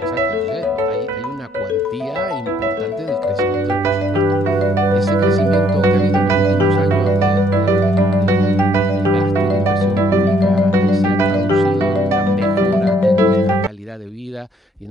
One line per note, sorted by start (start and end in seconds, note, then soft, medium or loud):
0.00 0.31 A3 medium
0.00 0.61 B3 medium
0.00 0.22 E4 medium
0.00 0.22 B4 medium
0.17 0.37 C#5 medium
0.17 0.37 E5 medium
0.32 2.76 A3 medium
0.32 0.52 A4 medium
0.48 0.68 E5 medium
0.62 1.99 B3 medium
0.62 0.77 C#5 medium
0.78 0.98 A4 medium
0.78 0.98 C#5 medium
0.94 1.14 B4 medium
1.08 1.29 B4 medium
1.24 1.44 B5 medium
1.54 1.75 B4 soft
1.54 1.75 C#5 soft
1.70 1.90 A4 medium
1.85 2.05 B5 soft
2.00 2.45 B3 medium
2.00 2.20 E5 medium
2.16 2.36 C#5 medium
2.16 2.36 E5 medium
2.31 2.51 A5 medium
2.46 3.06 B3 medium
2.46 2.67 E4 medium
2.46 2.66 B4 medium
2.62 2.82 C#5 medium
2.62 2.82 E5 medium
2.77 3.25 A3 medium
2.77 2.97 A4 soft
2.92 3.12 E5 medium
3.08 6.98 B3 medium
3.08 3.28 C#5 medium
3.23 12.87 G2 medium
3.23 3.45 B4 soft
3.23 3.43 D5 medium
3.38 3.82 D4 medium
3.38 3.59 F#4 medium
3.38 3.58 B4 medium
3.54 3.77 B4 soft
3.54 3.74 D5 medium
3.70 3.89 G4 medium
3.70 3.89 G5 medium
3.83 5.82 D4 medium
3.83 4.04 B4 medium
3.83 4.09 B4 medium
3.83 4.05 E5 medium
4.01 4.20 D5 medium
4.14 6.59 E3 medium
4.14 4.35 G4 medium
4.19 4.41 B4 medium
4.32 4.51 G5 medium
4.45 4.89 G3 medium
4.45 4.66 F#4 medium
4.45 4.66 E5 medium
4.50 4.72 B4 medium
4.61 4.81 D5 medium
4.77 4.96 D5 medium
4.77 4.96 F#5 medium
4.82 5.04 B4 medium
4.90 5.50 G3 medium
4.90 5.11 B4 medium
5.07 5.27 E4 medium
5.07 5.27 D5 medium
5.13 5.35 B4 medium
5.21 7.66 F#3 medium
5.21 5.43 G4 medium
5.21 5.42 D5 medium
5.38 5.58 E5 medium
5.44 5.67 B4 medium
5.51 6.89 G3 medium
5.51 5.73 D4 medium
5.51 5.68 D5 medium
5.69 5.88 D5 medium
5.76 5.98 B4 medium
5.83 6.28 D4 medium
5.83 6.03 F#4 medium
5.83 6.03 B4 medium
5.99 6.19 D5 medium
6.07 6.30 B4 medium
6.14 6.34 G4 medium
6.14 6.34 G5 medium
6.29 8.27 D4 medium
6.29 6.49 B4 medium
6.29 6.49 E5 medium
6.39 6.61 B4 medium
6.45 6.65 D5 medium
6.60 9.04 E3 medium
6.60 6.80 G4 medium
6.71 6.93 B4 medium
6.75 6.95 G5 medium
6.91 7.35 G3 medium
6.91 7.11 F#4 medium
6.91 7.11 E5 medium
7.03 7.25 B4 medium
7.03 7.26 D5 medium
7.22 7.41 D5 medium
7.22 7.41 F#5 medium
7.34 7.96 G3 medium
7.34 7.56 B4 soft
7.34 7.57 B4 medium
7.52 7.72 E4 medium
7.52 7.72 D5 medium
7.66 10.10 F#3 medium
7.66 7.87 G4 medium
7.66 7.88 B4 soft
7.66 7.87 D5 medium
7.82 8.02 E5 medium
7.97 9.34 G3 medium
7.97 8.18 D4 medium
7.97 8.11 D5 medium
8.13 8.33 D5 medium
8.28 8.73 D4 medium
8.28 8.48 F#4 medium
8.28 8.48 B4 medium
8.43 8.63 D5 medium
8.59 8.79 G4 medium
8.59 8.79 G5 medium
8.74 10.72 D4 medium
8.74 8.94 B4 medium
8.74 8.94 E5 medium
8.89 9.09 D5 medium
9.05 11.48 E3 medium
9.05 9.25 G4 medium
9.20 9.40 G5 medium
9.35 9.79 G3 medium
9.35 9.55 F#4 medium
9.35 9.55 E5 medium
9.50 9.70 D5 medium
9.66 9.86 D5 medium
9.66 9.86 F#5 medium
9.81 10.42 G3 medium
9.81 10.01 B4 medium
9.97 10.17 E4 medium
9.97 10.17 D5 medium
10.11 12.56 F#3 medium
10.11 10.32 G4 medium
10.11 10.32 D5 medium
10.27 10.47 E5 medium
10.42 11.79 G3 medium
10.42 10.56 D5 medium
10.58 10.78 D5 medium
10.73 11.18 D4 medium
10.73 10.93 F#4 medium
10.73 10.93 B4 medium
10.89 11.08 D5 medium
11.04 11.24 G4 medium
11.04 11.24 G5 medium
11.19 13.05 D4 medium
11.19 11.39 B4 medium
11.19 11.39 E5 medium
11.34 11.54 D5 medium
11.50 13.05 E3 medium
11.50 11.70 G4 medium
11.65 11.85 G5 medium
11.80 12.25 G3 medium
11.80 12.00 F#4 medium
11.80 12.00 E5 medium
11.96 12.16 D5 medium
12.11 12.31 D5 medium
12.11 12.31 F#5 medium
12.26 12.86 G3 medium
12.26 12.46 B4 medium
12.41 12.61 E4 medium
12.41 12.62 D5 medium
12.57 13.05 F#3 medium
12.57 12.77 G4 medium
12.57 12.77 D5 medium
12.73 12.92 E5 medium
12.87 13.67 G3 medium
12.87 13.07 D5 medium
13.03 13.67 G2 medium
13.03 13.25 C5 soft
13.03 13.23 C5 medium
13.18 13.67 C4 medium
13.18 13.38 E4 medium
13.18 13.38 A4 medium
13.33 13.53 C5 medium
13.33 13.57 C5 soft
13.49 13.67 G4 medium
13.49 13.67 G5 medium
13.64 13.67 A4 medium
13.64 13.67 D5 medium